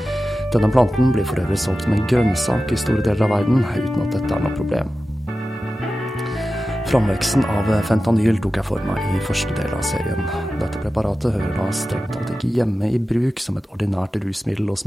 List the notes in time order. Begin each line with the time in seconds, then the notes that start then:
0.04 G1 D5
0.39 G1
0.57 G1 A4
0.91 G1 G4
1.09 D2
1.43 D2 G3 A#3 D4 F4 A4
1.62 E2
1.95 E2
2.13 D2 F#3 A3 D4 F#4 A4 F5
2.34 D5
2.48 D2 C5
2.66 D2 A4
2.87 C5
3.00 D2 A4
3.19 A2 F4
3.38 D4
3.53 A2 F4
3.70 B2
3.74 D4
4.04 B2
4.23 D2 F#3 A3 D4 F#4 A4
4.57 D2
4.75 D2
5.08 D2
5.27 A2 F#3 A3 D4 F#4 A4
5.62 A2
5.79 B2 F#4 A4
5.99 F#4 A4
6.15 B2 F#4 A4
6.32 A1 E4
6.36 G4
6.51 E4 G4
6.67 A1 E4 G4
6.85 A1 C#4 F4
7.04 C#4 F4
7.19 A1 E3 A3 C#4 E4 F4 A4
7.37 E2 C#4
7.72 E2
7.90 F#2
8.25 F#2
8.43 G1
8.75 G1 D3 G3 B3 D4 G4
8.95 G1 A4
9.14 B4
9.29 G1 D3 G3 B3 D4 F#4
9.47 D2
9.81 D2 A4
9.99 E2 G4
10.19 G4
10.33 E2
10.51 D2 D3 F#3 A3 D4 F#4
10.85 D2
11.03 D2
11.38 D2 D3 F#3 A3 D4 F#4
11.56 A2
11.90 A2
12.08 B2 D3 F#3 A3 D4 E4
12.43 B2